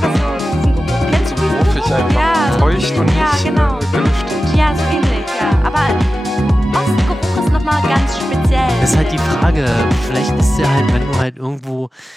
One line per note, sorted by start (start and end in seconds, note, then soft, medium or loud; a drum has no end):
0.00 0.13 D#3 loud
0.00 0.37 F#3 medium
0.00 0.45 G#3 medium
0.00 0.37 A#3 medium
0.00 0.37 C#4 medium
0.00 0.15 F4 loud
0.00 0.15 F#4 loud
0.00 0.45 G#4 medium
0.00 0.39 A#4 medium
0.00 0.15 A#4 medium
0.00 closed hi-hat soft
0.04 0.15 C#5 loud
0.04 0.37 F5 loud
0.04 tambourine soft
0.04 shaker soft
0.15 kick loud
0.15 snare loud
0.15 closed hi-hat medium
0.15 tambourine medium
0.15 shaker soft
0.28 0.38 F4 medium
0.28 0.39 F#4 medium
0.28 0.40 A#4 medium
0.28 0.39 C#5 loud
0.28 closed hi-hat soft
0.28 tambourine soft
0.39 0.60 G3 medium
0.39 0.60 C#4 medium
0.39 0.60 D#4 medium
0.39 0.79 F4 loud
0.39 0.60 F4 medium
0.39 0.79 G4 medium
0.39 1.61 C#5 medium
0.39 0.79 C#5 medium
0.39 0.80 D#5 loud
0.39 1.61 G5 medium
0.39 open hi-hat loud
0.39 tambourine medium
0.39 high conga medium
0.39 shaker medium
0.52 0.85 D#2 medium
0.52 closed hi-hat soft
0.52 tambourine soft
0.52 shaker soft
0.63 0.84 G3 medium
0.63 0.84 C#4 medium
0.63 0.85 D#4 medium
0.63 0.85 F4 loud
0.63 kick loud
0.63 closed hi-hat medium
0.63 tambourine medium
0.63 shaker soft
0.77 closed hi-hat soft
0.77 tambourine soft
0.77 high conga loud
0.88 0.99 A#1 loud
0.88 1.07 F4 loud
0.88 1.07 G4 medium
0.88 1.07 C#5 loud
0.88 1.07 F5 loud
0.88 open hi-hat loud
0.88 tambourine loud
0.88 shaker medium
1.01 1.11 A#1 loud
1.01 1.10 G3 medium
1.01 1.10 C#4 medium
1.01 1.10 D#4 medium
1.01 1.10 F4 medium
1.01 closed hi-hat soft
1.01 tambourine soft
1.01 shaker soft
1.12 1.26 G3 loud
1.12 1.26 C#4 medium
1.12 1.26 D#4 medium
1.12 1.27 F4 loud
1.12 kick loud
1.12 snare loud
1.12 closed hi-hat medium
1.12 tambourine medium
1.12 high conga medium
1.12 shaker soft
1.25 1.50 F4 loud
1.25 1.50 G4 medium
1.25 1.50 C#5 medium
1.25 1.51 D#5 loud
1.25 closed hi-hat soft
1.25 tambourine soft
1.37 1.48 D#2 medium
1.37 1.67 D#3 medium
1.37 1.67 D#4 medium
1.37 open hi-hat loud
1.37 tambourine medium
1.37 shaker medium
1.50 1.59 G3 medium
1.50 1.59 C#4 medium
1.50 1.59 D#4 medium
1.50 1.59 F4 loud
1.50 closed hi-hat soft
1.50 tambourine soft
1.50 high conga loud
1.50 shaker soft
1.61 1.72 G#1 loud
1.61 1.75 G#3 medium
1.61 1.75 B3 medium
1.61 1.75 D#4 medium
1.61 1.75 F#4 medium
1.61 2.58 F#4 medium
1.61 3.31 B4 medium
1.61 2.58 G#5 medium
1.61 kick loud
1.61 closed hi-hat medium
1.61 tambourine soft
1.61 shaker soft
1.74 muted clean electric guitar stroke soft
1.74 closed hi-hat soft
1.74 tambourine soft
1.86 1.97 G#1 loud
1.86 open hi-hat loud
1.86 tambourine medium
1.86 high conga medium
1.86 low conga medium
1.86 shaker medium
1.98 2.08 F2 medium
1.98 2.32 G#3 medium
1.98 2.32 B3 medium
1.98 2.32 D#4 medium
1.98 2.10 F#4 loud
1.98 2.32 F#4 loud
1.98 2.10 G#4 loud
1.98 2.11 B4 loud
1.98 2.11 D#5 loud
1.98 closed hi-hat soft
1.98 tambourine soft
1.98 shaker soft
2.10 kick loud
2.10 snare loud
2.10 closed hi-hat medium
2.10 tambourine soft
2.10 shaker soft
2.23 2.41 F#4 medium
2.23 2.41 G#4 medium
2.23 2.41 B4 medium
2.23 2.42 F5 loud
2.23 closed hi-hat soft
2.23 tambourine soft
2.34 2.55 G#3 medium
2.34 2.55 B3 medium
2.34 2.55 D#4 medium
2.34 2.55 F#4 medium
2.34 open hi-hat loud
2.34 tambourine medium
2.34 high conga medium
2.34 shaker medium
2.47 2.80 C#2 medium
2.47 closed hi-hat soft
2.47 tambourine soft
2.47 shaker soft
2.58 2.79 G#3 medium
2.58 2.80 B3 medium
2.58 2.80 C#4 medium
2.58 3.32 C#4 medium
2.58 2.80 F#4 loud
2.58 muted clean electric guitar stroke soft
2.58 kick loud
2.58 closed hi-hat medium
2.58 tambourine medium
2.58 shaker soft
2.72 closed hi-hat soft
2.72 tambourine soft
2.72 high conga loud
2.72 low conga medium
2.83 2.94 C#3 loud
2.83 3.02 F#4 loud
2.83 3.02 G#4 medium
2.83 3.02 B4 loud
2.83 3.03 D#5 loud
2.83 open hi-hat loud
2.83 tambourine medium
2.83 shaker medium
2.96 3.06 G#2 loud
2.96 3.05 G#3 medium
2.96 3.05 B3 medium
2.96 3.05 C#4 medium
2.96 3.05 F#4 medium
2.96 closed hi-hat soft
2.96 tambourine soft
2.96 shaker soft
3.07 3.21 G#3 loud
3.07 3.21 B3 medium
3.07 3.21 C#4 medium
3.07 3.22 F#4 loud
3.07 kick loud
3.07 snare loud
3.07 closed hi-hat medium
3.07 tambourine soft
3.07 high conga medium
3.07 shaker soft
3.20 3.31 F#4 loud
3.20 3.32 G#4 loud
3.20 3.33 B4 medium
3.20 3.32 C#5 loud
3.20 closed hi-hat soft
3.20 tambourine soft
3.32 3.43 F#2 medium
3.32 3.62 F4 loud
3.32 3.62 F#4 medium
3.32 4.29 A#4 medium
3.32 3.62 A#4 medium
3.32 3.62 C#5 loud
3.32 open hi-hat loud
3.32 tambourine medium
3.32 low conga medium
3.32 shaker medium
3.45 3.54 F#3 medium
3.45 3.54 A#3 medium
3.45 3.54 C#4 medium
3.45 3.54 F4 loud
3.45 closed hi-hat soft
3.45 tambourine soft
3.45 high conga loud
3.45 shaker soft
3.56 3.68 F#2 loud
3.56 3.70 F#3 medium
3.56 3.70 A#3 medium
3.56 3.70 C#4 medium
3.56 3.70 F4 medium
3.56 kick loud
3.56 closed hi-hat medium
3.56 tambourine soft
3.56 shaker soft
3.69 muted clean electric guitar stroke soft
3.69 closed hi-hat soft
3.69 tambourine soft
3.81 3.92 F#2 loud
3.81 open hi-hat loud
3.81 tambourine loud
3.81 high conga medium
3.81 shaker medium
3.94 4.04 D#3 loud
3.94 4.27 F#3 loud
3.94 4.35 G#3 medium
3.94 4.27 A#3 medium
3.94 4.27 C#4 medium
3.94 4.05 F4 loud
3.94 4.05 F#4 loud
3.94 4.35 G#4 loud
3.94 4.06 A#4 loud
3.94 4.06 C#5 loud
3.94 4.27 F5 loud
3.94 closed hi-hat soft
3.94 tambourine soft
3.94 shaker soft
4.05 kick loud
4.05 snare loud
4.05 closed hi-hat medium
4.05 tambourine medium
4.05 shaker soft
4.18 4.28 F4 medium
4.18 4.29 F#4 medium
4.18 4.30 A#4 medium
4.18 4.29 D#5 loud
4.18 closed hi-hat soft
4.18 tambourine soft
4.29 4.50 G3 medium
4.29 4.51 C#4 medium
4.29 4.51 D#4 medium
4.29 4.69 F4 medium
4.29 5.51 F4 medium
4.29 4.51 F4 medium
4.29 4.70 G4 medium
4.29 5.51 C#5 medium
4.29 4.70 C#5 medium
4.29 4.70 D#5 loud
4.29 5.51 G5 medium
4.29 open hi-hat loud
4.29 tambourine medium
4.29 high conga medium
4.29 shaker medium
4.43 4.76 D#2 medium
4.43 closed hi-hat soft
4.43 tambourine soft
4.43 shaker soft
4.54 4.75 G3 medium
4.54 4.75 C#4 medium
4.54 4.75 D#4 medium
4.54 4.75 F4 loud
4.54 kick loud
4.54 closed hi-hat medium
4.54 tambourine medium
4.54 shaker soft
4.67 closed hi-hat soft
4.67 tambourine soft
4.67 high conga loud
4.78 4.89 D#2 loud
4.78 4.97 F4 loud
4.78 4.97 G4 loud
4.78 4.97 C#5 loud
4.78 4.98 D#5 loud
4.78 open hi-hat loud
4.78 tambourine medium
4.78 shaker medium
4.92 5.00 G3 medium
4.92 5.00 C#4 medium
4.92 5.01 D#4 medium
4.92 5.01 F4 medium
4.92 closed hi-hat soft
4.92 tambourine soft
4.92 shaker soft
5.03 5.16 G3 loud
5.03 5.17 C#4 medium
5.03 5.17 D#4 medium
5.03 5.17 F4 loud
5.03 kick loud
5.03 snare loud
5.03 closed hi-hat medium
5.03 tambourine soft
5.03 high conga medium
5.03 shaker soft
5.15 5.40 F4 loud
5.15 5.40 G4 medium
5.15 5.41 C#5 medium
5.15 5.41 D#5 loud
5.15 closed hi-hat soft
5.15 tambourine soft
5.27 5.57 F3 medium
5.27 5.57 F4 medium
5.27 open hi-hat loud
5.27 tambourine medium
5.27 shaker medium
5.40 5.49 G3 medium
5.40 5.49 C#4 medium
5.40 5.49 D#4 medium
5.40 5.49 F4 loud
5.40 closed hi-hat soft
5.40 tambourine soft
5.40 high conga medium
5.40 shaker soft
5.52 5.63 G#1 loud
5.52 5.65 G#3 medium
5.52 5.66 B3 medium
5.52 5.66 D#4 medium
5.52 6.48 F#4 medium
5.52 5.66 F#4 medium
5.52 6.49 B4 medium
5.52 6.49 G#5 medium
5.52 kick loud
5.52 closed hi-hat medium
5.52 tambourine medium
5.52 shaker soft
5.64 muted clean electric guitar stroke soft
5.64 closed hi-hat soft
5.64 tambourine soft
5.75 5.87 G#1 loud
5.75 open hi-hat loud
5.75 tambourine medium
5.75 high conga loud
5.75 low conga medium
5.75 shaker medium
5.89 5.99 F2 loud
5.89 6.22 G#3 loud
5.89 6.22 B3 medium
5.89 6.23 D#4 medium
5.89 6.00 F#4 loud
5.89 6.23 F#4 loud
5.89 6.01 G#4 loud
5.89 6.01 B4 loud
5.89 6.01 D#5 loud
5.89 closed hi-hat soft
5.89 tambourine soft
5.89 shaker soft
6.00 kick loud
6.00 snare loud
6.00 closed hi-hat medium
6.00 tambourine soft
6.00 shaker soft
6.13 6.31 F#4 medium
6.13 6.31 G#4 medium
6.13 6.32 B4 medium
6.13 6.32 F#5 medium
6.13 closed hi-hat soft
6.13 tambourine soft
6.25 6.46 G#3 medium
6.25 6.46 B3 medium
6.25 6.46 D#4 medium
6.25 6.46 F#4 medium
6.25 open hi-hat loud
6.25 tambourine medium
6.25 high conga medium
6.25 shaker medium
6.37 6.71 C#2 medium
6.37 closed hi-hat soft
6.37 tambourine soft
6.37 shaker soft
6.49 6.70 G#3 medium
6.49 6.70 B3 medium
6.49 6.70 C#4 medium
6.49 7.22 F#4 medium
6.49 6.70 F#4 loud
6.49 7.22 C#5 medium
6.49 7.22 B5 medium
6.49 muted clean electric guitar stroke soft
6.49 kick loud
6.49 closed hi-hat medium
6.49 tambourine soft
6.49 shaker soft
6.62 closed hi-hat soft
6.62 tambourine soft
6.62 high conga medium
6.62 low conga medium
6.73 6.85 C#3 loud
6.73 6.92 F#4 loud
6.73 6.92 G#4 medium
6.73 6.93 B4 loud
6.73 6.93 C#5 loud
6.73 open hi-hat loud
6.73 tambourine medium
6.73 shaker medium
6.87 6.96 G#2 loud
6.87 6.95 G#3 medium
6.87 6.95 B3 medium
6.87 6.96 C#4 medium
6.87 6.96 F#4 medium
6.87 closed hi-hat soft
6.87 tambourine soft
6.87 shaker soft
6.98 7.12 G#3 loud
6.98 7.12 B3 medium
6.98 7.12 C#4 medium
6.98 7.12 F#4 loud
6.98 kick loud
6.98 snare loud
6.98 closed hi-hat medium
6.98 tambourine medium
6.98 high conga medium
6.98 shaker soft
7.11 7.21 F#4 loud
7.11 7.22 G#4 medium
7.11 7.23 B4 medium
7.11 7.22 C#5 loud
7.11 closed hi-hat soft
7.11 tambourine soft
7.22 7.33 F#2 medium
7.22 7.52 F4 loud
7.22 7.52 F#4 medium
7.22 7.52 A#4 medium
7.22 7.53 C#5 medium
7.22 8.19 F5 medium
7.22 8.19 A#5 medium
7.22 open hi-hat loud
7.22 tambourine medium
7.22 low conga medium
7.22 shaker medium
7.35 7.44 F#3 medium
7.35 7.44 A#3 medium
7.35 7.44 C#4 medium
7.35 7.45 F4 loud
7.35 closed hi-hat soft
7.35 tambourine soft
7.35 high conga medium
7.35 shaker soft
7.47 7.58 F#2 loud
7.47 7.60 F#3 medium
7.47 kick loud
7.47 closed hi-hat medium
7.47 tambourine medium
7.47 shaker soft
7.60 muted clean electric guitar stroke soft
7.60 closed hi-hat soft
7.60 tambourine soft
7.71 7.82 F#2 loud
7.71 open hi-hat loud
7.71 tambourine medium
7.71 high conga loud
7.71 shaker medium
7.84 7.94 D#3 loud
7.84 8.17 F#3 loud
7.84 8.25 G#3 medium
7.84 8.17 A#3 medium
7.84 8.18 C#4 medium
7.84 7.96 F4 loud
7.84 7.96 F#4 medium
7.84 8.25 G#4 medium
7.84 7.96 A#4 loud
7.84 7.96 D#5 loud
7.84 8.18 F5 loud
7.84 closed hi-hat soft
7.84 tambourine soft
7.84 shaker soft
7.96 kick loud
7.96 snare loud
7.96 closed hi-hat medium
7.96 tambourine soft
7.96 shaker soft
8.08 8.18 F4 medium
8.08 8.19 F#4 medium
8.08 8.20 A#4 medium
8.08 8.19 C#5 loud
8.08 closed hi-hat soft
8.08 tambourine soft
8.19 8.41 G3 medium
8.19 8.41 C#4 medium
8.19 8.41 D#4 medium
8.19 8.60 F4 loud
8.19 9.41 F4 medium
8.19 8.41 F4 medium
8.19 8.60 G4 medium
8.19 9.41 C#5 medium
8.19 8.60 C#5 medium
8.19 8.60 D#5 loud
8.19 9.41 G5 medium
8.19 open hi-hat loud
8.19 tambourine medium
8.19 high conga medium
8.19 shaker medium
8.33 8.66 D#2 medium
8.33 closed hi-hat soft
8.33 tambourine soft
8.33 shaker soft
8.44 8.65 G3 medium
8.44 8.65 C#4 medium
8.44 8.65 D#4 medium
8.44 8.65 F4 loud
8.44 kick loud
8.44 closed hi-hat medium
8.44 tambourine soft
8.44 shaker soft
8.57 closed hi-hat soft
8.57 tambourine soft
8.57 high conga medium
8.68 8.80 A#1 loud
8.68 8.87 F4 loud
8.68 8.88 G4 loud
8.68 8.88 C#5 medium
8.68 8.88 F5 loud
8.68 open hi-hat loud
8.68 tambourine loud
8.68 shaker medium
8.81 8.91 A#1 loud
8.81 8.90 G3 medium
8.81 8.90 C#4 medium
8.81 8.91 D#4 medium
8.81 8.91 F4 medium
8.81 closed hi-hat soft
8.81 tambourine soft
8.81 shaker soft
8.93 9.07 G3 loud
8.93 9.07 C#4 medium
8.93 9.07 D#4 medium
8.93 9.07 F4 loud
8.93 kick loud
8.93 snare loud
8.93 closed hi-hat medium
8.93 tambourine medium
8.93 high conga medium
8.93 shaker soft
9.06 9.31 F4 medium
9.06 9.31 G4 medium
9.06 9.31 C#5 medium
9.06 9.31 F5 medium
9.06 closed hi-hat soft
9.06 tambourine soft
9.17 9.29 D#2 medium
9.17 9.47 D#3 medium
9.17 9.47 D#4 loud
9.17 open hi-hat loud
9.17 tambourine medium
9.17 shaker medium
9.31 9.39 G3 medium
9.31 9.39 C#4 medium
9.31 9.40 D#4 medium
9.31 9.40 F4 loud
9.31 closed hi-hat soft
9.31 tambourine soft
9.31 high conga medium
9.31 shaker soft
9.42 9.53 G#1 loud
9.42 9.55 B3 medium
9.42 9.56 D#4 medium
9.42 10.39 F#4 medium
9.42 9.56 F#4 medium
9.42 10.39 B4 medium
9.42 10.39 G#5 medium
9.42 kick loud
9.42 closed hi-hat medium
9.42 tambourine soft
9.42 shaker soft
9.54 muted clean electric guitar stroke soft
9.54 closed hi-hat soft
9.54 tambourine soft
9.66 9.77 G#1 loud
9.66 open hi-hat loud
9.66 tambourine medium
9.66 high conga medium
9.66 low conga medium
9.66 shaker medium
9.79 9.89 F2 loud
9.79 10.12 G#3 loud
9.79 10.13 B3 medium
9.79 10.13 D#4 medium
9.79 9.91 F#4 loud
9.79 10.13 F#4 loud
9.79 9.91 G#4 loud
9.79 9.91 B4 loud
9.79 9.91 D#5 loud
9.79 closed hi-hat soft
9.79 tambourine soft
9.79 shaker soft
9.91 kick loud
9.91 snare loud
9.91 closed hi-hat medium
9.91 tambourine medium
9.91 shaker soft
10.03 10.21 F#4 loud
10.03 10.22 G#4 medium
10.03 10.22 B4 medium
10.03 10.22 C#5 loud
10.03 closed hi-hat soft
10.03 tambourine soft
10.15 10.36 G#3 medium
10.15 10.36 B3 medium
10.15 10.36 D#4 medium
10.15 10.36 F#4 medium
10.15 open hi-hat loud
10.15 tambourine medium
10.15 high conga medium
10.15 shaker medium
10.28 10.61 C#2 medium
10.28 closed hi-hat soft
10.28 tambourine soft
10.28 shaker soft
10.39 10.60 G#3 medium
10.39 10.60 B3 medium
10.39 10.61 C#4 medium
10.39 10.61 F#4 loud
10.39 11.12 C#5 medium
10.39 11.12 B5 medium
10.39 muted clean electric guitar stroke soft
10.39 kick loud
10.39 closed hi-hat medium
10.39 tambourine medium
10.39 shaker soft
10.53 closed hi-hat soft
10.53 tambourine soft
10.53 high conga medium
10.53 low conga medium
10.63 10.75 C#3 loud
10.63 10.82 F#4 loud
10.63 10.83 G#4 loud
10.63 10.83 B4 loud
10.63 10.83 D#5 loud
10.63 open hi-hat loud
10.63 tambourine medium
10.63 shaker medium
10.77 10.87 G#2 loud
10.77 10.86 G#3 medium
10.77 10.86 B3 medium
10.77 10.86 C#4 medium
10.77 10.86 F#4 loud
10.77 closed hi-hat soft
10.77 tambourine soft
10.77 shaker soft
10.88 11.02 G#3 loud
10.88 11.02 B3 medium
10.88 11.02 C#4 medium
10.88 11.02 F#4 loud
10.88 kick loud
10.88 snare loud
10.88 closed hi-hat medium
10.88 tambourine medium
10.88 high conga medium
10.88 shaker soft
11.01 11.11 F#4 loud
11.01 11.12 G#4 medium
11.01 11.13 B4 medium
11.01 11.12 C#5 loud
11.01 closed hi-hat soft
11.01 tambourine soft
11.12 11.22 F#2 medium
11.12 11.22 F4 loud
11.12 11.22 F#4 medium
11.12 11.22 A#4 medium
11.12 11.22 C#5 loud
11.12 11.22 F5 medium
11.12 11.22 A#5 medium
11.12 open hi-hat loud
11.12 tambourine loud
11.12 low conga medium
11.12 shaker medium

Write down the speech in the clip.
Was so diesen Geruch, kennst So du diesen muffig Geruch? einfach. Ja, so ein feucht und nicht ja, genau. äh, gelüftet. Ja, so ähnlich, ja. Aber Ostgeruch ist nochmal ganz speziell. Das ist halt die. Frage. Also- Vielleicht ist ja halt, wenn du halt irgendwo